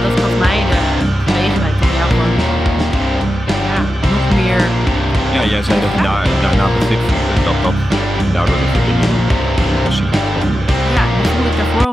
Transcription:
Already playing: A#1 A#2 F3 A#3 F4 C5
0.17 snare, crash
0.44 C1 C2 G2 C3 C4 G4 D5, kick, crash
0.72 C1 C2 G2 C3, kick, crash
0.99 C1 C2 G2, crash
1.27 G1 G2 D3 G3, snare, crash
1.54 C1 C2 G2, crash
1.82 C2 C3 G3 C4, kick, crash
2.10 A#1 A#2 F3 A#3, kick, crash
2.37 D#1 D#2 A#2 D#3 D#4 A#4 F5, snare
2.66 kick
2.80 snare
2.92 C1 C2 G2 C3 C4 G4 D5, kick, crash
3.20 C1 C2 G2, crash
3.47 G1 G2 D3 G3, snare, crash
3.75 C1 C2 G2, crash
4.03 C2 C3 G3 C4, kick, crash
4.30 A#1 A#2 F3 A#3 F4 C5, kick, crash
4.59 snare, crash
4.86 C1 C2 G2 C3 C4 G4 D5, kick, crash
5.14 C1 C2 G2 C3, kick, crash
5.42 C1 C2 G2, crash
5.69 G1 G2 D3 G3, snare, crash
5.97 C1 C2 G2, crash
6.25 C2 C3 G3 C4, kick, crash
6.53 A#1 A#2 F3 A#3 F4 C5, kick, crash
6.81 snare, crash
7.09 C1 C2 G2 C3 C4 G4 D5, kick, crash
7.36 C1 C2 G2 C3, kick, crash
7.64 C1 C2 G2, crash
7.91 G1 G2 D3 G3, snare, crash
8.19 C1 C2 G2, crash
8.47 C2 C3 G3 C4, kick, crash
8.74 A#1 A#2 F3 A#3 F4 C5, kick, crash
9.03 snare, crash
9.29 C1 C2 G2 C3 C4 G4 D5, kick, crash
9.57 C1 C2 G2 C3, kick, crash
9.86 C1 C2 G2, crash
10.13 G1 G2 D3 G3, snare, crash
10.41 C1 C2 G2, crash
10.68 C2 C3 G3 C4, kick, crash
10.96 A#1 A#2 F3 A#3, kick, crash
11.24 D#1 D#2 A#2 D#3 D#4 A#4 F5, snare, crash
11.52 crash
11.80 C1 C2 G2 C3 C4 G4 D5, kick, crash

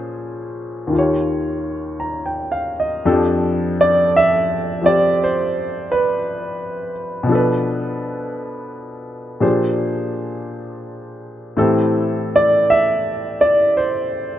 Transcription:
Already playing: A#2 F3 C#4 G#4 C5
0.87 D#2 D#3
0.93 F4 G4
0.99 C#5
2.00 A#5
2.26 G5
2.52 F5
2.80 D#5
3.05 F2 F3 D4 G4 A4
3.81 D5
4.16 E5
4.82 F3 C4 F4 G4
4.86 D5
5.24 C5
5.92 B4
7.23 B2 F3
7.29 D4 A4
7.35 B4
9.40 A#2 F3 D4 G4 G#4 C5
11.57 A2 E3 C4 G4 A4
12.36 D5
12.70 E5
13.41 D5
13.77 C5

